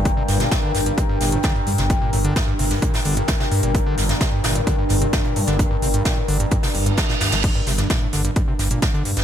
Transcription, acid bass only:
X:1
M:4/4
L:1/16
Q:1/4=130
K:Gm
V:1 name="Acid bass" clef=bass
G,, C, G,, B,, z D, G,, G,, C, G,, B,, A,, D, G,, G,, C, | G,, B,, A,, D, G,, G,, C, G,, B,, A,, D, G,, G,, C, G,, B,, | A,, D, G,, G,, C, G,, B,, A,, D, G,, G,, C, G,, B,, A,, D, | G,, G,, C, G,, B,, A,, D, G,, G,, C, G,, G,, G,,, B,, G,, G, |
G,, G,, C, G,, B,, A,, D, G,, G,, C, G,, B,, z D, G,, G,, |]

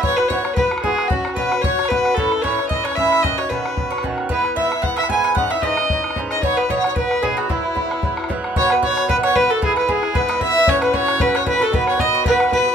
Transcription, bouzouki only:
X:1
M:4/4
L:1/8
Q:"Swing" 1/4=226
K:E
V:1 name="Bouzouki"
[G,,E,B,F] [E,B,F] [G,,E,B,F] B, [G,,E,B,F] [E,B,F] [G,,E,B,F]2 | [B,,F,CF] [F,CF] [B,,F,CF] [F,CF] [B,,F,CF] [F,CF] [B,,F,CF]2 | [A,,E,CE] [E,CE] [A,,E,CE] [E,CE] [A,,E,CE] [E,CE] [A,,E,CE]2 | [B,,D,CF] [D,CF] [B,,D,CF] [D,CF] [B,,D,CF] [D,CF] [B,,D,CF]2 |
[G,,E,B,E] [E,B,E] [G,,E,B,E] [E,B,E] [G,,E,B,E] [E,B,E] [G,,E,B,E]2 | [G,,E,CD] [E,CD] [G,,E,CD] [E,CD] [G,,E,CD] [E,CD] [G,,E,CD]2 | [B,,F,B,D] [F,B,D] [B,,F,B,D] [F,B,D] [B,,F,B,D] [F,B,D] [B,,F,B,D]2 | [G,,F,B,E] [F,B,E] [G,,F,B,E] [F,B,E] [G,,F,B,E] [F,B,E] [G,,F,B,E]2 |
[B,,D,B,F]2 [B,,D,B,F]2 [B,,D,B,F]2 [B,,D,B,F] [D,B,F] | [G,,E,B,E]2 [G,,E,B,E] [E,B,E] [G,,E,B,E]2 [G,,E,B,E] [E,B,E] | [A,,E,CF]2 [A,,E,CF]2 [A,,E,CF]2 [A,,E,CF] [E,CF] | [B,,D,B,F]2 [B,,D,B,F]2 [B,,D,B,F]2 [B,,D,B,F] [D,B,F] |]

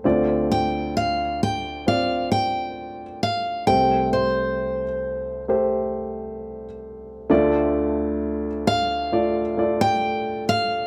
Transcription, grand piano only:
X:1
M:4/4
L:1/8
Q:1/4=66
K:Dm
V:1 name="Grand piano"
[CFd]3 z [CFd]3 z | [A,Gc]3 z [A,Gc]3 z | [A,Fd]3 z [A,Fd] [A,Fd]2 z |]
V:2 name="Grand piano" clef=bass
[D,,D,]8 | [C,,C,]8 | [D,,D,]8 |]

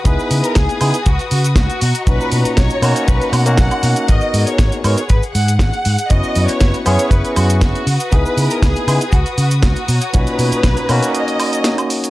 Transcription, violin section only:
X:1
M:4/4
L:1/16
Q:1/4=119
K:B
V:1 name="Violin section"
B3 A G4 F2 F2 F4 | B4 c4 B2 f2 f4 | d3 c3 c2 B2 f2 f4 | d3 c3 c2 B2 F2 F4 |
B3 A G4 F2 F2 F4 | B8 d6 z2 |]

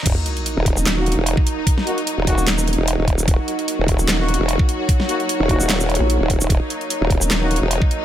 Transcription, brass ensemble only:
X:1
M:4/4
L:1/16
Q:"Swing 16ths" 1/4=149
K:Ebm
V:1 name="Brass ensemble"
z8 z [B,EG]2 z4 z | z2 [B,EG] z3 [B,EG]2 z8 | z8 z [B,EG]2 z4 z | z2 [B,EG] z3 [B,EG]2 z8 |
z8 z [B,EG]2 z4 z |]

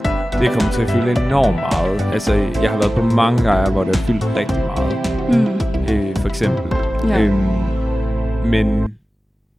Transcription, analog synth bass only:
X:1
M:4/4
L:1/16
Q:1/4=108
K:Ador
V:1 name="Analog synth bass" clef=bass
G,,, z G,,, z G,,, z G,, z2 G,,, G,,, z G,,, z G,, z | A,,, z A,,, z A,,, z A,, z2 A,,, A,,, z A,,, z A,, z | C,, z C,, z C,, z C, z2 C,, C,, z C,, z C, z | A,,,16 |]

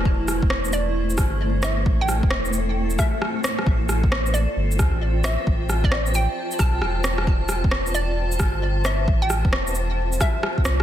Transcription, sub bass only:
X:1
M:4/4
L:1/16
Q:"Swing 16ths" 1/4=133
K:Flyd
V:1 name="Sub bass" clef=bass
E,,,3 E,,,6- E,,, G,,,6 | A,,,3 E,,,6- E,,, z6 | A,,,6- A,,, z G,,,2 D,, A,,,4 z | A,,,6- A,,, z3 B,,,2 E,,,4- |
E,,,3 E,,,6- E,,, G,,,6 | A,,,3 E,,,6- E,,, z4 C,,2 |]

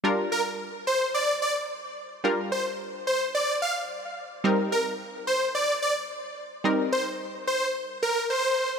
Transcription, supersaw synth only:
X:1
M:4/4
L:1/16
Q:1/4=109
K:Gm
V:1 name="Supersaw synth"
z2 B z3 c2 d2 d z4 z | z2 c z3 c2 d2 f z4 z | z2 B z3 c2 d2 d z4 z | z2 c z3 c2 z2 B2 c3 z |]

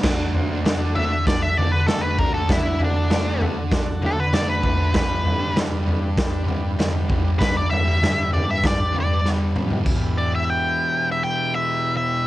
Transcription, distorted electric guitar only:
X:1
M:4/4
L:1/16
Q:1/4=98
K:Dmix
V:1 name="Distorted electric guitar" clef=bass
[D,A,D]3 [A,D] [D,A,D] [A,D] [D,A,D]3 z [D,A,D]2 [D,A,D]2 [D,A,D] [A,D] | [D,A,D]3 [A,D] [D,A,D] [A,D] [D,A,D]3 z [D,A,D]2 [D,A,D]2 [D,A,D] [A,D] | [G,,D,G,]3 [D,G,] [G,,D,G,] [D,G,] [G,,D,G,]3 z [G,,D,G,]2 [G,,D,G,]2 [G,,D,G,] [D,G,] | [G,,D,G,]3 [D,G,] [G,,D,G,] [D,G,] [G,,D,G,]3 z [G,,D,G,]2 [G,,D,G,]2 [G,,D,G,] [D,G,] |
[E,,B,,E,]16 |]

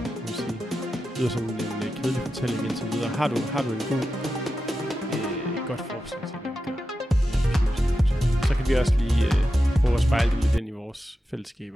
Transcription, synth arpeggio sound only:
X:1
M:4/4
L:1/16
Q:1/4=136
K:Fm
V:1 name="Synth arpeggio sound" clef=bass
F, A z C z A, F, c F, A z F, A A, F, A | z F, D z F, A, z d F, F, D z A, A, F, z | E, E z B, z G, E, G E, E z E, E G, E, E | z F, C z F, A, z c F, F, C F C F A c |
z16 | z16 |]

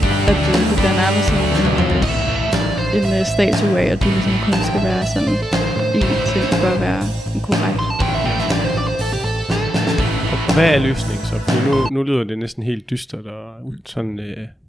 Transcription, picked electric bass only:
X:1
M:4/4
L:1/8
Q:1/4=120
K:Am
V:1 name="Picked electric bass" clef=bass
G,, D,, D,, G,,2 D,,2 F,, | A,,, A,,, A,,, A,,, A,,, A,,, A,, A,,, | A,,, A,,, A,,, A,,, A,,, A,,, A,,, A,, | A,,, A,,, A,,, A,,, A,,, A,,, A,, A,,, |
A,,, A,,, A,,, A,,, A,,, A,,, A,,, A,, | A,,, A,,, A,,, A,,, A,,, A,,, A,, A,,, |]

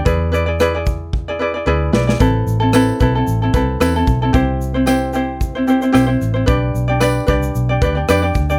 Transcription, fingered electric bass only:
X:1
M:4/4
L:1/8
Q:"Swing 16ths" 1/4=112
K:Am
V:1 name="Fingered electric bass" clef=bass
E,,6 D,, B,,, | A,,, A,,,2 B,,, A,,, C,, E,, B,,, | C,,6 B,,, A,,, | B,,, B,,,2 C,, B,,, D,, F,, D,, |]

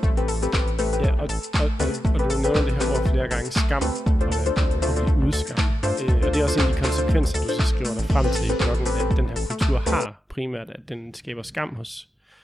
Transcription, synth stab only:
X:1
M:4/4
L:1/16
Q:"Swing 16ths" 1/4=119
K:Am
V:1 name="Synth stab"
z [CGAB] z [CGAB] [CGAB] z [CGAB] [CGAB]2 z4 z [CGAB] z | z [CGAB] z [CGAB] [CGAB] z [CGAB] [CGAB]2 z4 z [CGAB] z | z [DFAc] z [DFAc] [DFAc] z [DFAc] [DFAc]2 z4 z [DFAc] z | z [DFAc] z [DFAc] [DFAc] z [DFAc] [DFAc]2 z2 [DFAc] z4 |
z [CGAB] z [CGAB] [CGAB] z [CGAB] [CGAB]2 z4 z [CGAB] z |]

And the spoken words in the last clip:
Ja, og, og, og, og du nævner det her ord flere gange, skam, og, være, og, og blive udskammet. Øh, og det er også en af de konsekvenser, du så skriver dig frem til i bloggen, at den her kultur har primært, at den skaber skam hos